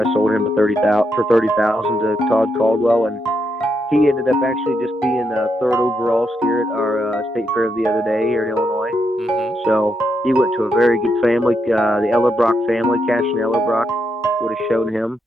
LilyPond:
\new Staff \with { instrumentName = "Celesta" } { \time 3/4 \key aes \mixolydian \tempo 4 = 85 << { bes''4 aes''4 c'''8 bes''8 | aes''4. f''8 aes''4 | bes''4 aes''4 c'''4 | bes''2 aes''4 |
bes''4 aes''4 c'''8 bes''8 | aes''4. f''8 aes''4 | bes''4 aes''4 c'''4 | } \\ { c'8 aes'8 ees''8 c'''8 ees''8 aes'8 | c'8 aes'8 f''8 c'''8 f''8 aes'8 | des'8 bes'8 ges''8 des''8 ges''8 bes'8 | des'8 aes'8 f''8 des'''8 ees''8 aes'8 |
bes'8 ges'8 des''8 bes''8 des''8 ges'8 | aes'8 f'8 des''8 aes''8 des''8 f'8 | c'8 aes'8 ees''8 c'''8 ees''8 aes'8 | } >> }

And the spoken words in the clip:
I sold him to thirty thousand for thirty thousand to Todd Caldwell, and he ended up actually just being a third overall steer at our uh, state fair the other day here in Illinois. hmm So he went to a very good family, uh, the Ellerbrock family. Cash and Ellerbrock would have shown him.